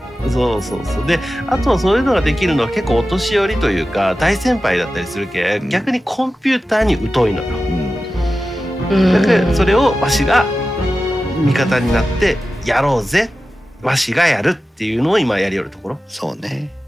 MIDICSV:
0, 0, Header, 1, 11, 480
1, 0, Start_track
1, 0, Key_signature, -6, "minor"
1, 0, Tempo, 440852
1, 223, Time_signature, 3, 2, 24, 8
1, 15232, End_track
2, 0, Start_track
2, 0, Title_t, "Violin section"
2, 0, Program_c, 0, 48
2, 0, Note_on_c, 0, 77, 49
2, 184, Note_off_c, 0, 77, 0
2, 209, Note_on_c, 0, 78, 53
2, 3056, Note_off_c, 0, 78, 0
2, 3137, Note_on_c, 0, 77, 61
2, 5961, Note_off_c, 0, 77, 0
2, 7409, Note_on_c, 0, 78, 73
2, 8815, Note_off_c, 0, 78, 0
2, 8859, Note_on_c, 0, 77, 77
2, 9335, Note_off_c, 0, 77, 0
2, 9358, Note_on_c, 0, 72, 85
2, 10313, Note_off_c, 0, 72, 0
2, 10325, Note_on_c, 0, 80, 122
2, 11727, Note_off_c, 0, 80, 0
2, 11764, Note_on_c, 0, 78, 100
2, 12225, Note_off_c, 0, 78, 0
2, 12237, Note_on_c, 0, 73, 89
2, 12928, Note_on_c, 0, 75, 77
2, 12936, Note_off_c, 0, 73, 0
2, 13204, Note_off_c, 0, 75, 0
2, 15232, End_track
3, 0, Start_track
3, 0, Title_t, "Violin section"
3, 0, Program_c, 1, 48
3, 221, Note_on_c, 1, 73, 57
3, 446, Note_off_c, 1, 73, 0
3, 456, Note_on_c, 1, 73, 35
3, 544, Note_off_c, 1, 73, 0
3, 717, Note_on_c, 1, 70, 41
3, 804, Note_off_c, 1, 70, 0
3, 945, Note_on_c, 1, 73, 60
3, 1166, Note_off_c, 1, 73, 0
3, 1179, Note_on_c, 1, 73, 47
3, 1266, Note_off_c, 1, 73, 0
3, 1669, Note_on_c, 1, 75, 57
3, 1891, Note_off_c, 1, 75, 0
3, 1908, Note_on_c, 1, 75, 47
3, 1996, Note_off_c, 1, 75, 0
3, 2150, Note_on_c, 1, 70, 47
3, 2237, Note_off_c, 1, 70, 0
3, 2382, Note_on_c, 1, 75, 61
3, 2607, Note_off_c, 1, 75, 0
3, 2644, Note_on_c, 1, 75, 51
3, 2731, Note_off_c, 1, 75, 0
3, 3116, Note_on_c, 1, 72, 60
3, 3335, Note_off_c, 1, 72, 0
3, 3363, Note_on_c, 1, 72, 39
3, 3451, Note_off_c, 1, 72, 0
3, 3592, Note_on_c, 1, 69, 47
3, 3680, Note_off_c, 1, 69, 0
3, 3833, Note_on_c, 1, 72, 65
3, 4047, Note_off_c, 1, 72, 0
3, 4060, Note_on_c, 1, 72, 46
3, 4147, Note_off_c, 1, 72, 0
3, 4548, Note_on_c, 1, 73, 53
3, 4768, Note_off_c, 1, 73, 0
3, 4781, Note_on_c, 1, 73, 39
3, 4868, Note_off_c, 1, 73, 0
3, 5031, Note_on_c, 1, 68, 37
3, 5118, Note_off_c, 1, 68, 0
3, 5262, Note_on_c, 1, 73, 52
3, 5489, Note_off_c, 1, 73, 0
3, 5506, Note_on_c, 1, 73, 38
3, 5593, Note_off_c, 1, 73, 0
3, 7448, Note_on_c, 1, 70, 53
3, 7449, Note_on_c, 1, 75, 50
3, 8835, Note_off_c, 1, 70, 0
3, 8836, Note_off_c, 1, 75, 0
3, 8886, Note_on_c, 1, 72, 66
3, 8890, Note_on_c, 1, 69, 66
3, 10288, Note_off_c, 1, 72, 0
3, 10318, Note_off_c, 1, 69, 0
3, 10322, Note_on_c, 1, 68, 80
3, 10334, Note_on_c, 1, 73, 84
3, 11725, Note_off_c, 1, 68, 0
3, 11739, Note_on_c, 1, 70, 81
3, 12918, Note_off_c, 1, 70, 0
3, 12930, Note_on_c, 1, 70, 69
3, 12940, Note_on_c, 1, 75, 73
3, 12958, Note_off_c, 1, 73, 0
3, 13205, Note_off_c, 1, 70, 0
3, 13210, Note_off_c, 1, 75, 0
3, 15232, End_track
4, 0, Start_track
4, 0, Title_t, "French horn section"
4, 0, Program_c, 2, 60
4, 242, Note_on_c, 2, 66, 50
4, 245, Note_on_c, 2, 58, 54
4, 403, Note_off_c, 2, 66, 0
4, 405, Note_off_c, 2, 58, 0
4, 1663, Note_on_c, 2, 58, 55
4, 1664, Note_on_c, 2, 66, 54
4, 1831, Note_off_c, 2, 58, 0
4, 1832, Note_off_c, 2, 66, 0
4, 3112, Note_on_c, 2, 60, 58
4, 3117, Note_on_c, 2, 65, 53
4, 3278, Note_off_c, 2, 60, 0
4, 3281, Note_off_c, 2, 65, 0
4, 4565, Note_on_c, 2, 65, 52
4, 4566, Note_on_c, 2, 61, 50
4, 4726, Note_off_c, 2, 65, 0
4, 4727, Note_off_c, 2, 61, 0
4, 7422, Note_on_c, 2, 66, 76
4, 8822, Note_off_c, 2, 66, 0
4, 8876, Note_on_c, 2, 65, 92
4, 9343, Note_off_c, 2, 65, 0
4, 9344, Note_on_c, 2, 60, 99
4, 10304, Note_on_c, 2, 68, 127
4, 10306, Note_off_c, 2, 60, 0
4, 11738, Note_on_c, 2, 66, 109
4, 11745, Note_off_c, 2, 68, 0
4, 12212, Note_off_c, 2, 66, 0
4, 12234, Note_on_c, 2, 61, 93
4, 12949, Note_off_c, 2, 61, 0
4, 12963, Note_on_c, 2, 63, 85
4, 13158, Note_off_c, 2, 63, 0
4, 15232, End_track
5, 0, Start_track
5, 0, Title_t, "Viola section"
5, 0, Program_c, 3, 48
5, 225, Note_on_c, 3, 58, 59
5, 447, Note_off_c, 3, 58, 0
5, 463, Note_on_c, 3, 58, 44
5, 550, Note_off_c, 3, 58, 0
5, 710, Note_on_c, 3, 58, 43
5, 797, Note_off_c, 3, 58, 0
5, 949, Note_on_c, 3, 58, 62
5, 1170, Note_off_c, 3, 58, 0
5, 1199, Note_on_c, 3, 58, 43
5, 1286, Note_off_c, 3, 58, 0
5, 1673, Note_on_c, 3, 58, 60
5, 1893, Note_off_c, 3, 58, 0
5, 1921, Note_on_c, 3, 58, 42
5, 2008, Note_off_c, 3, 58, 0
5, 2158, Note_on_c, 3, 58, 47
5, 2245, Note_off_c, 3, 58, 0
5, 2412, Note_on_c, 3, 58, 61
5, 2623, Note_off_c, 3, 58, 0
5, 2660, Note_on_c, 3, 58, 48
5, 2747, Note_off_c, 3, 58, 0
5, 3132, Note_on_c, 3, 57, 67
5, 3344, Note_off_c, 3, 57, 0
5, 3368, Note_on_c, 3, 57, 48
5, 3455, Note_off_c, 3, 57, 0
5, 3598, Note_on_c, 3, 57, 38
5, 3685, Note_off_c, 3, 57, 0
5, 3841, Note_on_c, 3, 57, 62
5, 4058, Note_off_c, 3, 57, 0
5, 4077, Note_on_c, 3, 57, 50
5, 4164, Note_off_c, 3, 57, 0
5, 4561, Note_on_c, 3, 61, 62
5, 4779, Note_off_c, 3, 61, 0
5, 4803, Note_on_c, 3, 61, 43
5, 4890, Note_off_c, 3, 61, 0
5, 5040, Note_on_c, 3, 61, 35
5, 5127, Note_off_c, 3, 61, 0
5, 5278, Note_on_c, 3, 61, 56
5, 5497, Note_off_c, 3, 61, 0
5, 5526, Note_on_c, 3, 61, 36
5, 5613, Note_off_c, 3, 61, 0
5, 7432, Note_on_c, 3, 66, 53
5, 7437, Note_on_c, 3, 58, 55
5, 7657, Note_off_c, 3, 58, 0
5, 7913, Note_on_c, 3, 51, 43
5, 8000, Note_off_c, 3, 51, 0
5, 8153, Note_on_c, 3, 58, 66
5, 8375, Note_off_c, 3, 58, 0
5, 8631, Note_on_c, 3, 51, 53
5, 8718, Note_off_c, 3, 51, 0
5, 8827, Note_off_c, 3, 66, 0
5, 8867, Note_on_c, 3, 65, 68
5, 8869, Note_on_c, 3, 53, 66
5, 9092, Note_off_c, 3, 53, 0
5, 9349, Note_on_c, 3, 48, 56
5, 9437, Note_off_c, 3, 48, 0
5, 9584, Note_on_c, 3, 53, 80
5, 9810, Note_off_c, 3, 53, 0
5, 10076, Note_on_c, 3, 48, 75
5, 10163, Note_off_c, 3, 48, 0
5, 10302, Note_on_c, 3, 56, 86
5, 10528, Note_off_c, 3, 56, 0
5, 10794, Note_on_c, 3, 49, 62
5, 10881, Note_off_c, 3, 49, 0
5, 11034, Note_on_c, 3, 56, 83
5, 11254, Note_off_c, 3, 56, 0
5, 11500, Note_on_c, 3, 49, 71
5, 11587, Note_off_c, 3, 49, 0
5, 11702, Note_off_c, 3, 65, 0
5, 11732, Note_on_c, 3, 66, 76
5, 11739, Note_on_c, 3, 54, 83
5, 11966, Note_off_c, 3, 54, 0
5, 12212, Note_on_c, 3, 49, 59
5, 12300, Note_off_c, 3, 49, 0
5, 12467, Note_on_c, 3, 54, 82
5, 12689, Note_off_c, 3, 54, 0
5, 12919, Note_off_c, 3, 66, 0
5, 12932, Note_on_c, 3, 66, 70
5, 12934, Note_on_c, 3, 70, 71
5, 13206, Note_off_c, 3, 66, 0
5, 13207, Note_off_c, 3, 70, 0
5, 15232, End_track
6, 0, Start_track
6, 0, Title_t, "Cello section"
6, 0, Program_c, 4, 48
6, 0, Note_on_c, 4, 68, 65
6, 202, Note_off_c, 4, 68, 0
6, 223, Note_on_c, 4, 66, 65
6, 694, Note_off_c, 4, 66, 0
6, 707, Note_on_c, 4, 61, 75
6, 1667, Note_off_c, 4, 61, 0
6, 1671, Note_on_c, 4, 66, 69
6, 2375, Note_off_c, 4, 66, 0
6, 2390, Note_on_c, 4, 68, 73
6, 2624, Note_off_c, 4, 68, 0
6, 2636, Note_on_c, 4, 70, 83
6, 3109, Note_on_c, 4, 69, 72
6, 3112, Note_off_c, 4, 70, 0
6, 3814, Note_off_c, 4, 69, 0
6, 3832, Note_on_c, 4, 67, 76
6, 4070, Note_off_c, 4, 67, 0
6, 4077, Note_on_c, 4, 65, 73
6, 4543, Note_off_c, 4, 65, 0
6, 4559, Note_on_c, 4, 68, 65
6, 5515, Note_off_c, 4, 68, 0
6, 5521, Note_on_c, 4, 65, 58
6, 5876, Note_off_c, 4, 65, 0
6, 5886, Note_on_c, 4, 63, 49
6, 5998, Note_off_c, 4, 63, 0
6, 7438, Note_on_c, 4, 39, 49
6, 7525, Note_off_c, 4, 39, 0
6, 7922, Note_on_c, 4, 39, 46
6, 8009, Note_off_c, 4, 39, 0
6, 8150, Note_on_c, 4, 39, 67
6, 8237, Note_off_c, 4, 39, 0
6, 8634, Note_on_c, 4, 39, 46
6, 8721, Note_off_c, 4, 39, 0
6, 8878, Note_on_c, 4, 41, 61
6, 8965, Note_off_c, 4, 41, 0
6, 9358, Note_on_c, 4, 41, 56
6, 9445, Note_off_c, 4, 41, 0
6, 9585, Note_on_c, 4, 41, 84
6, 9672, Note_off_c, 4, 41, 0
6, 10071, Note_on_c, 4, 41, 59
6, 10158, Note_off_c, 4, 41, 0
6, 10310, Note_on_c, 4, 37, 83
6, 10398, Note_off_c, 4, 37, 0
6, 10782, Note_on_c, 4, 37, 70
6, 10869, Note_off_c, 4, 37, 0
6, 11015, Note_on_c, 4, 37, 91
6, 11102, Note_off_c, 4, 37, 0
6, 11502, Note_on_c, 4, 37, 63
6, 11589, Note_off_c, 4, 37, 0
6, 11729, Note_on_c, 4, 42, 74
6, 11816, Note_off_c, 4, 42, 0
6, 12211, Note_on_c, 4, 42, 64
6, 12298, Note_off_c, 4, 42, 0
6, 12452, Note_on_c, 4, 42, 83
6, 12539, Note_off_c, 4, 42, 0
6, 12941, Note_on_c, 4, 39, 75
6, 13211, Note_off_c, 4, 39, 0
6, 15232, End_track
7, 0, Start_track
7, 0, Title_t, "Double bass section"
7, 0, Program_c, 5, 48
7, 230, Note_on_c, 5, 42, 59
7, 317, Note_off_c, 5, 42, 0
7, 469, Note_on_c, 5, 42, 42
7, 556, Note_off_c, 5, 42, 0
7, 713, Note_on_c, 5, 42, 45
7, 800, Note_off_c, 5, 42, 0
7, 958, Note_on_c, 5, 42, 59
7, 1045, Note_off_c, 5, 42, 0
7, 1192, Note_on_c, 5, 42, 44
7, 1280, Note_off_c, 5, 42, 0
7, 1666, Note_on_c, 5, 39, 65
7, 1753, Note_off_c, 5, 39, 0
7, 1916, Note_on_c, 5, 39, 41
7, 2003, Note_off_c, 5, 39, 0
7, 2152, Note_on_c, 5, 39, 48
7, 2239, Note_off_c, 5, 39, 0
7, 2391, Note_on_c, 5, 39, 67
7, 2478, Note_off_c, 5, 39, 0
7, 2637, Note_on_c, 5, 39, 45
7, 2724, Note_off_c, 5, 39, 0
7, 3110, Note_on_c, 5, 41, 66
7, 3197, Note_off_c, 5, 41, 0
7, 3360, Note_on_c, 5, 41, 42
7, 3447, Note_off_c, 5, 41, 0
7, 3598, Note_on_c, 5, 41, 46
7, 3685, Note_off_c, 5, 41, 0
7, 3837, Note_on_c, 5, 41, 58
7, 3924, Note_off_c, 5, 41, 0
7, 4079, Note_on_c, 5, 41, 44
7, 4166, Note_off_c, 5, 41, 0
7, 4557, Note_on_c, 5, 37, 59
7, 4644, Note_off_c, 5, 37, 0
7, 4805, Note_on_c, 5, 37, 41
7, 4892, Note_off_c, 5, 37, 0
7, 5044, Note_on_c, 5, 37, 39
7, 5131, Note_off_c, 5, 37, 0
7, 5282, Note_on_c, 5, 37, 55
7, 5369, Note_off_c, 5, 37, 0
7, 5513, Note_on_c, 5, 37, 36
7, 5600, Note_off_c, 5, 37, 0
7, 7433, Note_on_c, 5, 39, 61
7, 7520, Note_off_c, 5, 39, 0
7, 7922, Note_on_c, 5, 39, 47
7, 8009, Note_off_c, 5, 39, 0
7, 8163, Note_on_c, 5, 39, 65
7, 8250, Note_off_c, 5, 39, 0
7, 8649, Note_on_c, 5, 39, 48
7, 8736, Note_off_c, 5, 39, 0
7, 8889, Note_on_c, 5, 29, 71
7, 8976, Note_off_c, 5, 29, 0
7, 9365, Note_on_c, 5, 29, 54
7, 9452, Note_off_c, 5, 29, 0
7, 9596, Note_on_c, 5, 29, 83
7, 9684, Note_off_c, 5, 29, 0
7, 10070, Note_on_c, 5, 29, 64
7, 10157, Note_off_c, 5, 29, 0
7, 10315, Note_on_c, 5, 37, 91
7, 10402, Note_off_c, 5, 37, 0
7, 10784, Note_on_c, 5, 37, 73
7, 10871, Note_off_c, 5, 37, 0
7, 11027, Note_on_c, 5, 37, 90
7, 11114, Note_off_c, 5, 37, 0
7, 11511, Note_on_c, 5, 37, 70
7, 11598, Note_off_c, 5, 37, 0
7, 11743, Note_on_c, 5, 30, 91
7, 11830, Note_off_c, 5, 30, 0
7, 12226, Note_on_c, 5, 30, 62
7, 12313, Note_off_c, 5, 30, 0
7, 12466, Note_on_c, 5, 30, 80
7, 12553, Note_off_c, 5, 30, 0
7, 12947, Note_on_c, 5, 39, 75
7, 13214, Note_off_c, 5, 39, 0
7, 15232, End_track
8, 0, Start_track
8, 0, Title_t, "Impact"
8, 0, Program_c, 6, 103
8, 12943, Note_on_c, 6, 60, 66
8, 14383, Note_off_c, 6, 60, 0
8, 15232, End_track
9, 0, Start_track
9, 0, Title_t, "Reverse cymbal"
9, 0, Program_c, 7, 119
9, 11749, Note_on_c, 7, 60, 75
9, 12946, Note_off_c, 7, 60, 0
9, 15232, End_track
10, 0, Start_track
10, 0, Title_t, "Taiko and cinematic ensemble drums"
10, 209, Note_on_c, 9, 41, 82
10, 318, Note_off_c, 9, 41, 0
10, 929, Note_on_c, 9, 41, 69
10, 1038, Note_off_c, 9, 41, 0
10, 1657, Note_on_c, 9, 41, 86
10, 1766, Note_off_c, 9, 41, 0
10, 2372, Note_on_c, 9, 41, 69
10, 2481, Note_off_c, 9, 41, 0
10, 3103, Note_on_c, 9, 41, 88
10, 3212, Note_off_c, 9, 41, 0
10, 3820, Note_on_c, 9, 41, 65
10, 3929, Note_off_c, 9, 41, 0
10, 4550, Note_on_c, 9, 41, 56
10, 4659, Note_off_c, 9, 41, 0
10, 7420, Note_on_c, 9, 41, 89
10, 7529, Note_off_c, 9, 41, 0
10, 8143, Note_on_c, 9, 41, 73
10, 8252, Note_off_c, 9, 41, 0
10, 8862, Note_on_c, 9, 41, 90
10, 8971, Note_off_c, 9, 41, 0
10, 9572, Note_on_c, 9, 41, 78
10, 9681, Note_off_c, 9, 41, 0
10, 9824, Note_on_c, 9, 43, 58
10, 9933, Note_off_c, 9, 43, 0
10, 10295, Note_on_c, 9, 41, 101
10, 10404, Note_off_c, 9, 41, 0
10, 11018, Note_on_c, 9, 41, 81
10, 11127, Note_off_c, 9, 41, 0
10, 11255, Note_on_c, 9, 43, 67
10, 11364, Note_off_c, 9, 43, 0
10, 11740, Note_on_c, 9, 41, 99
10, 11849, Note_off_c, 9, 41, 0
10, 12449, Note_on_c, 9, 47, 76
10, 12558, Note_off_c, 9, 47, 0
10, 12681, Note_on_c, 9, 48, 90
10, 12790, Note_off_c, 9, 48, 0
10, 12927, Note_on_c, 9, 41, 97
10, 13035, Note_off_c, 9, 41, 0
10, 15232, End_track
11, 0, Start_track
11, 0, Title_t, "Drums"
11, 12940, Note_on_c, 9, 35, 76
11, 12940, Note_on_c, 9, 49, 75
11, 13049, Note_off_c, 9, 35, 0
11, 13049, Note_off_c, 9, 49, 0
11, 15232, End_track
0, 0, End_of_file